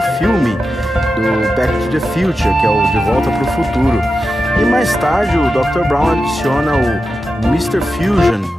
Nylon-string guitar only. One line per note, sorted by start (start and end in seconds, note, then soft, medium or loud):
0.00 0.20 F2 medium
0.22 0.80 A3 soft
0.22 0.81 C4 soft
0.22 0.81 F4 soft
0.94 1.65 C3 medium
1.67 2.25 A3 soft
1.67 2.25 C4 soft
1.67 2.26 F4 soft
2.40 3.10 D3 medium
3.11 3.70 A3 soft
3.11 3.70 D4 soft
3.11 3.70 F4 soft
3.84 4.54 A2 medium
4.56 5.14 A3 soft
4.56 5.15 D4 soft
4.56 5.15 F4 soft
5.28 5.99 D3 medium
6.00 6.58 A3 soft
6.00 6.59 D4 soft
6.00 6.59 F4 soft
6.72 7.43 A2 medium
7.44 8.02 A3 soft
7.44 8.03 D4 soft
7.44 8.03 F4 soft
8.18 8.31 F3 medium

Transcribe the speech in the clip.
filme do Back to the Future, que é o De Volta para o Futuro. E mais tarde o Dr. Brown adiciona o Mr. Fusion,